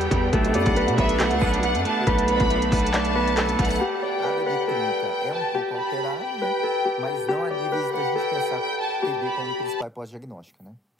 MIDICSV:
0, 0, Header, 1, 7, 480
1, 0, Start_track
1, 0, Tempo, 434783
1, 362, Time_signature, 4, 2, 24, 8
1, 10834, End_track
2, 0, Start_track
2, 0, Title_t, "Violin section"
2, 0, Program_c, 0, 48
2, 0, Note_on_c, 0, 79, 92
2, 318, Note_off_c, 0, 79, 0
2, 603, Note_on_c, 0, 78, 79
2, 1054, Note_off_c, 0, 78, 0
2, 1079, Note_on_c, 0, 76, 93
2, 1309, Note_off_c, 0, 76, 0
2, 1322, Note_on_c, 0, 78, 89
2, 1774, Note_off_c, 0, 78, 0
2, 1802, Note_on_c, 0, 78, 99
2, 2030, Note_off_c, 0, 78, 0
2, 2043, Note_on_c, 0, 81, 82
2, 2270, Note_off_c, 0, 81, 0
2, 2521, Note_on_c, 0, 83, 83
2, 2973, Note_off_c, 0, 83, 0
2, 3002, Note_on_c, 0, 81, 86
2, 3918, Note_off_c, 0, 81, 0
2, 3961, Note_on_c, 0, 78, 89
2, 4190, Note_off_c, 0, 78, 0
2, 4443, Note_on_c, 0, 79, 74
2, 4894, Note_off_c, 0, 79, 0
2, 4920, Note_on_c, 0, 78, 75
2, 5149, Note_off_c, 0, 78, 0
2, 5162, Note_on_c, 0, 79, 93
2, 5614, Note_off_c, 0, 79, 0
2, 5642, Note_on_c, 0, 79, 77
2, 5870, Note_off_c, 0, 79, 0
2, 5885, Note_on_c, 0, 81, 67
2, 6112, Note_off_c, 0, 81, 0
2, 6363, Note_on_c, 0, 83, 77
2, 6814, Note_off_c, 0, 83, 0
2, 6842, Note_on_c, 0, 79, 86
2, 7998, Note_off_c, 0, 79, 0
2, 8281, Note_on_c, 0, 79, 80
2, 8733, Note_off_c, 0, 79, 0
2, 8761, Note_on_c, 0, 78, 81
2, 8990, Note_off_c, 0, 78, 0
2, 9002, Note_on_c, 0, 79, 90
2, 9453, Note_off_c, 0, 79, 0
2, 9485, Note_on_c, 0, 79, 97
2, 9712, Note_off_c, 0, 79, 0
2, 9724, Note_on_c, 0, 81, 72
2, 9951, Note_off_c, 0, 81, 0
2, 10205, Note_on_c, 0, 83, 77
2, 10655, Note_off_c, 0, 83, 0
2, 10684, Note_on_c, 0, 81, 84
2, 10834, Note_off_c, 0, 81, 0
2, 10834, End_track
3, 0, Start_track
3, 0, Title_t, "Harp"
3, 0, Program_c, 1, 46
3, 0, Note_on_c, 1, 67, 80
3, 0, Note_on_c, 1, 69, 87
3, 0, Note_on_c, 1, 71, 90
3, 358, Note_off_c, 1, 69, 0
3, 363, Note_on_c, 1, 69, 101
3, 603, Note_on_c, 1, 74, 93
3, 839, Note_off_c, 1, 71, 0
3, 843, Note_on_c, 1, 71, 90
3, 1080, Note_off_c, 1, 71, 0
3, 1084, Note_on_c, 1, 71, 81
3, 1319, Note_off_c, 1, 69, 0
3, 1323, Note_on_c, 1, 69, 79
3, 2278, Note_off_c, 1, 71, 0
3, 2282, Note_on_c, 1, 71, 101
3, 2482, Note_off_c, 1, 67, 0
3, 2641, Note_off_c, 1, 74, 0
3, 3242, Note_on_c, 1, 74, 89
3, 3479, Note_off_c, 1, 71, 0
3, 3484, Note_on_c, 1, 71, 84
3, 3717, Note_off_c, 1, 69, 0
3, 3721, Note_on_c, 1, 69, 80
3, 4202, Note_on_c, 1, 67, 100
3, 4437, Note_off_c, 1, 74, 0
3, 4442, Note_on_c, 1, 74, 86
3, 4678, Note_off_c, 1, 71, 0
3, 4683, Note_on_c, 1, 71, 81
3, 4920, Note_off_c, 1, 71, 0
3, 4924, Note_on_c, 1, 71, 81
3, 5156, Note_off_c, 1, 69, 0
3, 5161, Note_on_c, 1, 69, 78
3, 6117, Note_off_c, 1, 67, 0
3, 6122, Note_on_c, 1, 67, 104
3, 6480, Note_off_c, 1, 74, 0
3, 7077, Note_off_c, 1, 71, 0
3, 7082, Note_on_c, 1, 71, 84
3, 7316, Note_off_c, 1, 69, 0
3, 7320, Note_on_c, 1, 69, 80
3, 7557, Note_off_c, 1, 67, 0
3, 7562, Note_on_c, 1, 67, 83
3, 8036, Note_off_c, 1, 67, 0
3, 8041, Note_on_c, 1, 67, 102
3, 8282, Note_on_c, 1, 74, 88
3, 8517, Note_off_c, 1, 71, 0
3, 8522, Note_on_c, 1, 71, 88
3, 8758, Note_off_c, 1, 71, 0
3, 8762, Note_on_c, 1, 71, 77
3, 8997, Note_off_c, 1, 69, 0
3, 9001, Note_on_c, 1, 69, 75
3, 9958, Note_off_c, 1, 67, 0
3, 9962, Note_on_c, 1, 67, 98
3, 10320, Note_off_c, 1, 74, 0
3, 10834, Note_off_c, 1, 67, 0
3, 10834, Note_off_c, 1, 69, 0
3, 10834, Note_off_c, 1, 71, 0
3, 10834, End_track
4, 0, Start_track
4, 0, Title_t, "Woodwind section"
4, 0, Program_c, 2, 71
4, 0, Note_on_c, 2, 52, 83
4, 0, Note_on_c, 2, 59, 72
4, 0, Note_on_c, 2, 67, 91
4, 176, Note_off_c, 2, 52, 0
4, 176, Note_off_c, 2, 67, 0
4, 363, Note_on_c, 2, 57, 82
4, 364, Note_on_c, 2, 62, 91
4, 4159, Note_off_c, 2, 59, 0
4, 4164, Note_off_c, 2, 57, 0
4, 4165, Note_off_c, 2, 62, 0
4, 10834, End_track
5, 0, Start_track
5, 0, Title_t, "Clean electric guitar"
5, 0, Program_c, 3, 27
5, 0, Note_on_c, 3, 55, 94
5, 0, Note_on_c, 3, 59, 87
5, 111, Note_off_c, 3, 55, 0
5, 125, Note_on_c, 3, 55, 75
5, 360, Note_off_c, 3, 55, 0
5, 362, Note_off_c, 3, 59, 0
5, 365, Note_on_c, 3, 57, 98
5, 604, Note_on_c, 3, 59, 76
5, 830, Note_off_c, 3, 57, 0
5, 843, Note_on_c, 3, 57, 86
5, 1073, Note_off_c, 3, 59, 0
5, 1086, Note_on_c, 3, 59, 79
5, 1310, Note_off_c, 3, 57, 0
5, 1323, Note_on_c, 3, 57, 88
5, 1548, Note_off_c, 3, 59, 0
5, 1562, Note_on_c, 3, 59, 84
5, 1789, Note_off_c, 3, 59, 0
5, 1802, Note_on_c, 3, 59, 82
5, 2032, Note_off_c, 3, 57, 0
5, 2046, Note_on_c, 3, 57, 80
5, 2271, Note_off_c, 3, 57, 0
5, 2284, Note_on_c, 3, 57, 103
5, 2511, Note_off_c, 3, 59, 0
5, 2525, Note_on_c, 3, 59, 77
5, 2748, Note_off_c, 3, 57, 0
5, 2761, Note_on_c, 3, 57, 82
5, 2990, Note_off_c, 3, 59, 0
5, 3004, Note_on_c, 3, 59, 82
5, 3229, Note_off_c, 3, 57, 0
5, 3242, Note_on_c, 3, 57, 83
5, 3470, Note_off_c, 3, 59, 0
5, 3483, Note_on_c, 3, 59, 86
5, 3710, Note_off_c, 3, 59, 0
5, 3723, Note_on_c, 3, 59, 86
5, 3948, Note_off_c, 3, 57, 0
5, 3961, Note_on_c, 3, 57, 78
5, 4202, Note_off_c, 3, 57, 0
5, 4203, Note_off_c, 3, 59, 0
5, 10834, End_track
6, 0, Start_track
6, 0, Title_t, "808-style bass"
6, 0, Program_c, 4, 38
6, 122, Note_on_c, 4, 40, 104
6, 353, Note_off_c, 4, 40, 0
6, 362, Note_on_c, 4, 35, 103
6, 602, Note_on_c, 4, 42, 100
6, 618, Note_off_c, 4, 35, 0
6, 723, Note_off_c, 4, 42, 0
6, 730, Note_on_c, 4, 35, 113
6, 969, Note_on_c, 4, 47, 99
6, 986, Note_off_c, 4, 35, 0
6, 1077, Note_off_c, 4, 47, 0
6, 1082, Note_on_c, 4, 35, 111
6, 1449, Note_on_c, 4, 38, 100
6, 1466, Note_off_c, 4, 35, 0
6, 1557, Note_off_c, 4, 38, 0
6, 1562, Note_on_c, 4, 35, 104
6, 1930, Note_on_c, 4, 42, 98
6, 1946, Note_off_c, 4, 35, 0
6, 2037, Note_off_c, 4, 42, 0
6, 2282, Note_on_c, 4, 35, 112
6, 2635, Note_off_c, 4, 35, 0
6, 2650, Note_on_c, 4, 35, 107
6, 2989, Note_off_c, 4, 35, 0
6, 3002, Note_on_c, 4, 35, 110
6, 3924, Note_off_c, 4, 35, 0
6, 3962, Note_on_c, 4, 35, 104
6, 4193, Note_off_c, 4, 35, 0
6, 10834, End_track
7, 0, Start_track
7, 0, Title_t, "Drums"
7, 10, Note_on_c, 9, 42, 61
7, 120, Note_off_c, 9, 42, 0
7, 122, Note_on_c, 9, 36, 95
7, 125, Note_on_c, 9, 42, 80
7, 233, Note_off_c, 9, 36, 0
7, 236, Note_off_c, 9, 42, 0
7, 362, Note_on_c, 9, 36, 116
7, 363, Note_on_c, 9, 42, 68
7, 473, Note_off_c, 9, 36, 0
7, 473, Note_off_c, 9, 42, 0
7, 491, Note_on_c, 9, 42, 63
7, 596, Note_off_c, 9, 42, 0
7, 596, Note_on_c, 9, 42, 94
7, 706, Note_off_c, 9, 42, 0
7, 727, Note_on_c, 9, 42, 50
7, 730, Note_on_c, 9, 36, 98
7, 837, Note_off_c, 9, 42, 0
7, 840, Note_off_c, 9, 36, 0
7, 843, Note_on_c, 9, 42, 77
7, 953, Note_off_c, 9, 42, 0
7, 972, Note_on_c, 9, 42, 55
7, 1081, Note_on_c, 9, 36, 96
7, 1082, Note_off_c, 9, 42, 0
7, 1085, Note_on_c, 9, 42, 74
7, 1192, Note_off_c, 9, 36, 0
7, 1196, Note_off_c, 9, 42, 0
7, 1205, Note_on_c, 9, 42, 90
7, 1315, Note_off_c, 9, 42, 0
7, 1322, Note_on_c, 9, 39, 114
7, 1323, Note_on_c, 9, 42, 91
7, 1432, Note_off_c, 9, 39, 0
7, 1433, Note_off_c, 9, 42, 0
7, 1443, Note_on_c, 9, 42, 54
7, 1553, Note_off_c, 9, 42, 0
7, 1562, Note_on_c, 9, 36, 91
7, 1672, Note_off_c, 9, 36, 0
7, 1696, Note_on_c, 9, 42, 56
7, 1800, Note_off_c, 9, 42, 0
7, 1800, Note_on_c, 9, 42, 70
7, 1910, Note_off_c, 9, 42, 0
7, 1930, Note_on_c, 9, 42, 60
7, 2040, Note_off_c, 9, 42, 0
7, 2045, Note_on_c, 9, 42, 77
7, 2156, Note_off_c, 9, 42, 0
7, 2282, Note_on_c, 9, 36, 117
7, 2283, Note_on_c, 9, 42, 67
7, 2393, Note_off_c, 9, 36, 0
7, 2393, Note_off_c, 9, 42, 0
7, 2411, Note_on_c, 9, 42, 64
7, 2516, Note_off_c, 9, 42, 0
7, 2516, Note_on_c, 9, 42, 93
7, 2627, Note_off_c, 9, 42, 0
7, 2647, Note_on_c, 9, 42, 48
7, 2650, Note_on_c, 9, 36, 98
7, 2757, Note_off_c, 9, 42, 0
7, 2761, Note_off_c, 9, 36, 0
7, 2764, Note_on_c, 9, 42, 77
7, 2874, Note_off_c, 9, 42, 0
7, 2893, Note_on_c, 9, 42, 55
7, 3002, Note_on_c, 9, 36, 97
7, 3003, Note_off_c, 9, 42, 0
7, 3003, Note_on_c, 9, 42, 45
7, 3007, Note_on_c, 9, 46, 80
7, 3083, Note_off_c, 9, 42, 0
7, 3083, Note_on_c, 9, 42, 60
7, 3113, Note_off_c, 9, 36, 0
7, 3117, Note_off_c, 9, 46, 0
7, 3163, Note_off_c, 9, 42, 0
7, 3163, Note_on_c, 9, 42, 74
7, 3243, Note_on_c, 9, 39, 116
7, 3244, Note_off_c, 9, 42, 0
7, 3244, Note_on_c, 9, 42, 95
7, 3354, Note_off_c, 9, 39, 0
7, 3354, Note_off_c, 9, 42, 0
7, 3364, Note_on_c, 9, 42, 57
7, 3474, Note_off_c, 9, 42, 0
7, 3616, Note_on_c, 9, 42, 56
7, 3720, Note_off_c, 9, 42, 0
7, 3720, Note_on_c, 9, 42, 72
7, 3723, Note_on_c, 9, 39, 104
7, 3830, Note_off_c, 9, 42, 0
7, 3834, Note_off_c, 9, 39, 0
7, 3850, Note_on_c, 9, 42, 58
7, 3961, Note_off_c, 9, 42, 0
7, 3962, Note_on_c, 9, 36, 95
7, 3963, Note_on_c, 9, 42, 75
7, 4027, Note_off_c, 9, 42, 0
7, 4027, Note_on_c, 9, 42, 69
7, 4073, Note_off_c, 9, 36, 0
7, 4090, Note_off_c, 9, 42, 0
7, 4090, Note_on_c, 9, 42, 56
7, 4146, Note_off_c, 9, 42, 0
7, 4146, Note_on_c, 9, 42, 46
7, 4257, Note_off_c, 9, 42, 0
7, 10834, End_track
0, 0, End_of_file